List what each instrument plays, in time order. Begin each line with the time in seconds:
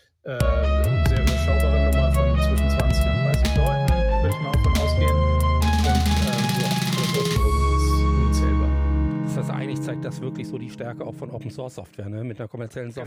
0.40 808-style bass C#2, analog synth pad C#3 E3 G#3, violin section C#5, soft synth lead D#5, kick, closed hi-hat
0.62 violin section D#5
0.84 808-style bass C#3, violin section E5, closed hi-hat
0.95 808-style bass C#2
1.06 808-style bass G#2, kick, cross-stick, closed hi-hat
1.17 808-style bass C#2, kick
1.27 soft synth lead E5, finger snap, snare, closed hi-hat
1.38 808-style bass E2
1.49 808-style bass C#2, soft synth lead C#5
1.60 closed hi-hat
1.93 violin section E5, closed hi-hat
2.14 violin section C#5, closed hi-hat
2.36 violin section D#5
2.58 violin section E5, closed hi-hat
2.80 808-style bass C#2, kick, cross-stick, closed hi-hat
2.90 808-style bass C#2, kick
3.01 closed hi-hat
3.12 808-style bass C#3
3.23 soft synth lead D#5
3.34 808-style bass C#2, kick, closed hi-hat
3.45 violin section G#5, finger snap, snare
3.56 808-style bass C#3, kick
3.66 soft synth lead C#5, closed hi-hat
3.88 808-style bass G#1, analog synth pad C3 D#3 G#3, soft synth lead C5, violin section G#5, kick, closed hi-hat
4.10 violin section A5
4.21 808-style bass G#2
4.32 violin section C6, closed hi-hat
4.54 808-style bass G#2, kick, cross-stick, closed hi-hat
4.64 808-style bass D#2, kick
4.75 soft synth lead D#5, finger snap, snare, closed hi-hat
4.97 808-style bass D#2, soft synth lead C5
5.08 closed hi-hat
5.40 violin section C6, closed hi-hat
5.62 violin section G#5, snare, closed hi-hat
5.68 snare
5.73 snare
5.78 snare
5.84 violin section F#5, snare
5.89 snare
5.95 snare
6.00 snare
6.06 violin section G#5, snare, closed hi-hat
6.11 snare
6.17 snare
6.22 snare
6.27 snare, closed hi-hat
6.33 snare
6.38 snare
6.44 snare
6.49 snare, closed hi-hat
6.55 snare, closed hi-hat
6.60 snare, closed hi-hat
6.65 snare
6.71 snare, closed hi-hat
6.76 snare, closed hi-hat
6.82 snare, closed hi-hat
6.87 snare
6.93 violin section C6, snare
6.98 snare
7.03 snare
7.09 snare
7.14 soft synth lead G#4, snare, closed hi-hat
7.20 snare
7.25 snare
7.31 snare
7.36 808-style bass C#2, analog synth pad C#3 E3 G#3 D#4, violin section C#6, kick, crash